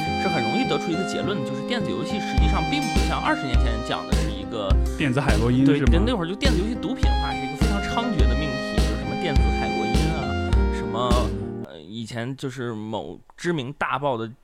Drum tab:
SD |--------|--o---o-|--o---o-|--o---o-|
BD |--------|o-o-o-o-|o-o-o-o-|o-o-o-o-|

SD |--o---o-|
BD |o-o-o-o-|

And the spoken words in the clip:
是很容易得出一个结论的，就是电子游戏实际上并不像二十年前讲的是一个电子海洛因，对，那会儿就电子游戏毒品化是一个非常猖獗的命题，就是什么电子海洛因啊，什么呃，以前就是某知名大报的。